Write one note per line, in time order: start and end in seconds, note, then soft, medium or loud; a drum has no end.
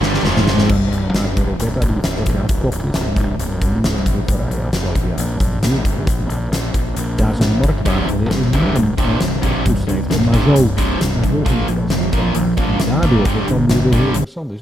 0.00 0.22 G1 loud
0.00 0.24 G2 medium
0.00 0.24 D3 medium
0.00 0.24 G3 loud
0.00 snare medium
0.14 snare medium
0.22 0.65 F1 medium
0.22 0.69 F2 medium
0.22 0.69 C3 medium
0.22 0.69 F3 loud
0.22 snare medium
0.36 snare medium
0.48 snare loud
0.58 snare medium
0.69 0.89 C1 medium
0.69 kick loud
0.69 crash medium
0.91 1.10 C1 medium
0.91 closed hi-hat medium
1.13 1.33 G1 medium
1.13 snare loud
1.13 closed hi-hat medium
1.37 1.56 C1 medium
1.37 kick medium
1.37 closed hi-hat medium
1.59 1.78 C1 medium
1.59 closed hi-hat medium
1.82 2.01 C1 medium
1.82 kick medium
1.82 closed hi-hat medium
2.04 2.23 C1 medium
2.04 snare loud
2.04 closed hi-hat medium
2.16 snare soft
2.26 2.45 A#1 medium
2.26 kick medium
2.26 closed hi-hat medium
2.49 2.68 C1 medium
2.49 kick loud
2.49 closed hi-hat medium
2.72 2.91 C1 medium
2.72 closed hi-hat medium
2.94 3.13 C1 medium
2.94 snare loud
2.94 closed hi-hat medium
3.16 3.35 C1 medium
3.16 kick medium
3.16 closed hi-hat medium
3.39 3.77 C1 medium
3.39 closed hi-hat medium
3.62 kick medium
3.62 closed hi-hat medium
3.84 4.03 C1 medium
3.84 snare loud
3.84 closed hi-hat medium
3.96 snare soft
4.06 4.25 A#1 medium
4.06 kick medium
4.06 closed hi-hat medium
4.28 4.47 A#1 medium
4.28 kick loud
4.28 closed hi-hat medium
4.50 4.69 A#1 medium
4.50 closed hi-hat soft
4.72 4.92 F1 medium
4.72 snare loud
4.72 closed hi-hat medium
4.85 snare soft
4.95 5.14 A#1 medium
4.95 kick medium
4.95 closed hi-hat medium
5.17 5.37 A#1 medium
5.17 closed hi-hat medium
5.40 5.59 A#1 medium
5.40 kick medium
5.40 closed hi-hat medium
5.62 5.82 A#1 medium
5.62 snare loud
5.62 closed hi-hat medium
5.74 snare soft
5.85 6.04 G1 medium
5.85 kick medium
5.85 closed hi-hat medium
6.07 6.26 A#1 medium
6.07 kick loud
6.07 closed hi-hat medium
6.29 6.48 A#1 medium
6.29 closed hi-hat medium
6.51 6.71 A#1 medium
6.51 snare loud
6.51 closed hi-hat medium
6.74 6.94 A#1 medium
6.74 kick medium
6.74 closed hi-hat medium
6.96 7.35 A#1 medium
6.96 closed hi-hat medium
7.18 kick medium
7.18 closed hi-hat medium
7.41 7.60 A#1 medium
7.41 snare loud
7.41 closed hi-hat medium
7.63 7.83 G1 medium
7.63 kick medium
7.63 closed hi-hat medium
7.85 8.05 C1 medium
7.85 8.07 C2 medium
7.85 8.07 G2 medium
7.85 8.07 C3 loud
7.85 kick loud
7.85 closed hi-hat medium
8.07 8.27 C1 medium
8.07 8.29 C2 medium
8.07 8.29 G2 medium
8.07 closed hi-hat soft
8.29 8.49 G1 medium
8.29 8.51 C2 medium
8.29 8.51 G2 medium
8.29 snare loud
8.29 closed hi-hat medium
8.42 snare soft
8.53 8.73 C1 medium
8.53 8.74 C2 medium
8.53 8.74 G2 medium
8.53 8.75 C3 loud
8.53 kick medium
8.53 closed hi-hat medium
8.75 8.95 C1 medium
8.75 8.96 C2 medium
8.75 8.96 G2 medium
8.75 closed hi-hat medium
8.98 9.18 C1 medium
8.98 9.19 C2 medium
8.98 9.19 G2 medium
8.98 9.19 C3 medium
8.98 kick medium
8.98 closed hi-hat medium
9.20 9.40 C1 medium
9.20 9.41 C2 medium
9.20 9.41 G2 medium
9.20 snare loud
9.20 closed hi-hat medium
9.32 snare soft
9.42 9.63 A#1 medium
9.42 9.63 C2 medium
9.42 9.64 G2 loud
9.42 9.64 C3 loud
9.42 kick medium
9.42 closed hi-hat medium
9.65 9.85 C1 medium
9.65 9.85 C2 medium
9.65 9.85 G2 medium
9.65 kick loud
9.65 closed hi-hat medium
9.87 10.07 C1 medium
9.87 10.08 C2 medium
9.87 10.08 G2 medium
9.87 closed hi-hat medium
10.10 10.30 C1 medium
10.10 10.31 C2 medium
10.10 10.31 G2 medium
10.10 snare loud
10.10 closed hi-hat medium
10.23 snare soft
10.32 10.53 C1 medium
10.32 10.53 C2 medium
10.32 10.54 G2 medium
10.32 10.54 C3 medium
10.32 kick medium
10.32 closed hi-hat medium
10.55 10.94 C1 medium
10.55 10.75 C2 medium
10.55 10.75 G2 medium
10.55 closed hi-hat medium
10.77 10.99 C2 medium
10.77 10.99 G2 medium
10.77 10.99 C3 medium
10.77 kick medium
10.77 closed hi-hat medium
11.00 11.20 C1 medium
11.00 11.21 C2 medium
11.00 11.21 G2 medium
11.00 snare loud
11.00 closed hi-hat medium
11.22 11.42 A1 medium
11.22 11.43 C2 medium
11.22 11.43 G2 medium
11.22 kick medium
11.22 closed hi-hat medium
11.45 11.65 A#1 medium
11.45 11.66 A#2 medium
11.45 11.67 F3 medium
11.45 11.67 A#3 loud
11.45 kick loud
11.45 closed hi-hat medium
11.67 11.88 A#1 medium
11.67 11.88 A#2 medium
11.67 11.88 F3 medium
11.67 closed hi-hat soft
11.90 12.09 F1 medium
11.90 12.11 A#2 medium
11.90 12.11 F3 medium
11.90 snare loud
11.90 closed hi-hat medium
12.02 snare soft
12.13 12.32 A#1 medium
12.13 12.34 A#2 medium
12.13 12.34 F3 medium
12.13 12.35 A#3 loud
12.13 kick medium
12.13 closed hi-hat medium
12.35 12.55 A#1 medium
12.35 12.56 A#2 medium
12.35 12.56 F3 medium
12.35 closed hi-hat medium
12.57 12.77 A#1 medium
12.57 12.79 A#2 medium
12.57 12.79 F3 medium
12.57 12.79 A#3 medium
12.57 kick medium
12.57 closed hi-hat medium
12.80 13.00 A#1 medium
12.80 13.01 A#2 medium
12.80 13.01 F3 medium
12.80 snare medium
12.80 closed hi-hat medium
13.03 13.22 F#1 medium
13.03 13.24 A#2 medium
13.03 13.24 F3 medium
13.03 13.24 A#3 loud
13.03 kick medium
13.03 closed hi-hat medium
13.25 13.45 G1 medium
13.25 13.46 G2 medium
13.25 13.46 D3 medium
13.25 13.47 G3 loud
13.25 kick loud
13.25 closed hi-hat medium
13.47 13.67 G1 medium
13.47 13.68 G2 medium
13.47 13.68 D3 medium
13.47 closed hi-hat medium
13.69 13.89 G1 medium
13.69 13.90 G2 medium
13.69 13.91 D3 medium
13.69 snare loud
13.69 closed hi-hat medium
13.92 14.12 G1 medium
13.92 14.14 G2 medium
13.92 14.14 D3 medium
13.92 14.14 G3 loud
13.92 kick medium
13.92 closed hi-hat medium
14.14 14.24 B1 medium
14.14 14.24 G2 medium
14.14 14.24 D3 medium
14.14 closed hi-hat medium